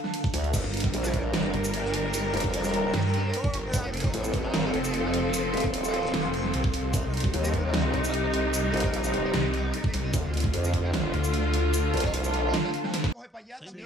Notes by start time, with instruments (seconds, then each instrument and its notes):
Already playing: ambient pad D4 A4 F5 A5
0.04 snare
0.14 closed hi-hat
0.24 kick
0.34 wobble bass D2, open hi-hat
0.44 closed hi-hat
0.54 wobble bass G1, string section G3 D4 A#4, kick, closed hi-hat, crash, shaker
0.64 detuned saw bass G1
0.74 closed hi-hat
0.77 closed hi-hat
0.80 ambient pad G5, kick, closed hi-hat
0.91 wobble bass A#1, ambient pad A#4, closed hi-hat
1.04 shaker
1.14 kick, closed hi-hat
1.34 snare, closed hi-hat
1.50 detuned saw bass G1, ambient pad A#5, closed hi-hat
1.64 shaker
1.74 closed hi-hat
1.94 open hi-hat
2.14 closed hi-hat, shaker
2.34 wobble bass F1, closed hi-hat
2.37 closed hi-hat
2.40 kick, closed hi-hat
2.54 closed hi-hat
2.64 shaker
2.74 closed hi-hat
2.94 detuned saw bass G2, snare, closed hi-hat
3.14 closed hi-hat
3.34 closed hi-hat
3.44 kick
3.54 detuned saw bass G1, open hi-hat
3.74 wobble bass F1, string section F3 C4 A4, ambient pad C4, kick, closed hi-hat, shaker
3.81 detuned saw bass F1, ambient pad A4
3.94 closed hi-hat
3.97 closed hi-hat
4.00 kick, closed hi-hat
4.14 wobble bass A1, ambient pad C6, closed hi-hat
4.24 shaker
4.34 kick, closed hi-hat
4.42 ambient pad F5
4.54 wobble bass G#1, snare, closed hi-hat
4.74 detuned saw bass F1, closed hi-hat
4.84 shaker
4.94 closed hi-hat
5.14 open hi-hat
5.34 closed hi-hat, shaker
5.54 wobble bass D#1, closed hi-hat
5.57 closed hi-hat
5.60 kick, closed hi-hat
5.74 closed hi-hat
5.84 shaker
5.94 closed hi-hat
6.14 detuned saw bass F1, snare, closed hi-hat
6.34 closed hi-hat
6.44 snare
6.54 detuned saw bass C2, closed hi-hat
6.64 kick
6.74 open hi-hat
6.94 wobble bass C2, string section C3 G3 D#4, kick, closed hi-hat, shaker
7.04 detuned saw bass C2
7.14 closed hi-hat
7.17 closed hi-hat
7.20 kick, closed hi-hat
7.28 ambient pad G4
7.34 wobble bass D#2, closed hi-hat
7.44 ambient pad D#5, shaker
7.54 kick, closed hi-hat
7.74 wobble bass D2, snare, closed hi-hat
7.94 detuned saw bass C2, closed hi-hat
8.04 shaker
8.14 closed hi-hat
8.34 open hi-hat
8.54 closed hi-hat, shaker
8.74 wobble bass A#1, closed hi-hat
8.77 closed hi-hat
8.80 kick, closed hi-hat
8.94 closed hi-hat
9.04 shaker
9.14 closed hi-hat
9.34 detuned saw bass C2, snare, closed hi-hat
9.54 closed hi-hat
9.74 closed hi-hat
9.84 kick
9.94 detuned saw bass C2, open hi-hat
10.14 wobble bass D2, string section D3 A3 F4, ambient pad D4, kick, closed hi-hat, shaker
10.24 detuned saw bass D2
10.34 closed hi-hat
10.37 ambient pad F5, closed hi-hat
10.40 kick, closed hi-hat
10.54 wobble bass F2, closed hi-hat
10.58 ambient pad A4
10.64 shaker
10.74 kick, closed hi-hat
10.94 snare, closed hi-hat
11.14 detuned saw bass D2, closed hi-hat
11.24 shaker
11.34 closed hi-hat
11.54 ambient pad A5, open hi-hat
11.74 closed hi-hat, shaker
11.94 wobble bass C2, closed hi-hat
11.97 closed hi-hat
12.00 kick, closed hi-hat
12.14 closed hi-hat
12.24 shaker
12.34 wobble bass B1, open hi-hat
12.54 snare, closed hi-hat
12.74 closed hi-hat
12.84 snare
12.94 snare, closed hi-hat
13.04 kick, snare